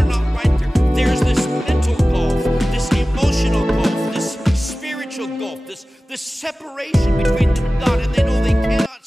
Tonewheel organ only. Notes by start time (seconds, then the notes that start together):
Already playing: E3
0.00 D4 F#4
0.44 E3 D4 F#4
0.75 D3 B3 F#4
1.68 D3 B3 F#4
1.99 E3 B3 G4
2.45 E3 B3 G4
2.92 E3 B3 G4
3.23 E3 C#4 A4
4.15 E3 C#4 A4
6.94 G3 E4 B4
7.40 G3 E4 B4
7.86 G3 E4 B4
8.17 A3 E4 C#5